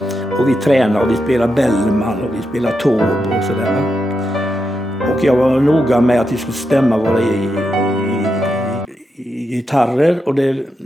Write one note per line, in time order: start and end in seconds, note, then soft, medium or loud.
0.00 0.96 G2 soft
0.00 0.95 G3 soft
0.00 0.96 B3 soft
0.00 0.96 D4 soft
0.00 0.31 B4 soft
0.00 1.01 D5 medium
0.00 1.01 E5 medium
0.31 0.95 B4 medium
0.99 2.96 D#2 soft
0.99 2.63 G4 soft
0.99 2.62 A#4 medium
1.66 2.96 G3 soft
1.66 2.96 A#3 soft
1.66 2.96 D#4 soft
2.66 3.00 D5 medium
2.99 4.98 G2 medium
2.99 3.96 B4 medium
2.99 3.33 E5 medium
3.31 3.67 F#5 medium
3.65 4.98 G3 soft
3.65 4.98 B3 soft
3.65 4.98 D4 soft
3.65 4.30 E5 medium
4.34 5.04 D5 medium
5.00 7.03 D#2 soft
5.00 6.69 G4 soft
5.00 6.68 C5 medium
5.68 7.03 G3 soft
5.68 7.03 A#3 soft
5.68 7.03 D#4 soft
6.70 7.07 D5 medium
7.05 8.85 G2 soft
7.05 8.07 B4 soft
7.05 7.54 E5 medium
7.56 7.74 D5 medium
7.73 8.85 G3 soft
7.73 8.85 B3 soft
7.73 8.28 F#5 medium
7.77 8.85 D4 soft
8.24 8.42 E5 medium
8.42 8.85 D5 medium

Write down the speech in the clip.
Och vi tränar och vi spelar Bellman och vi spelar Taube och sådär. Och jag var noga med att vi skulle stämma våra i, i, i, i gitarrer och det,